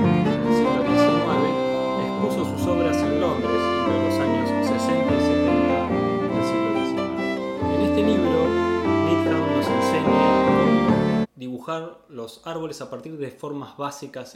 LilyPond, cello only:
\new Staff \with { instrumentName = "Cello" } { \time 3/4 \key f \major \tempo 4 = 144 f8 a8 bes8 c'8 d'4 | c'2~ c'8 r8 | d'4. c'8 f'4 | e'4. d'8 c'4 |
d'4. c'8 bes8. d'16 | e'2 r4 | d'4. c'8 f'4 | e'4. d'8 c'4 |
\key g \minor c'4. bes8 a4 | }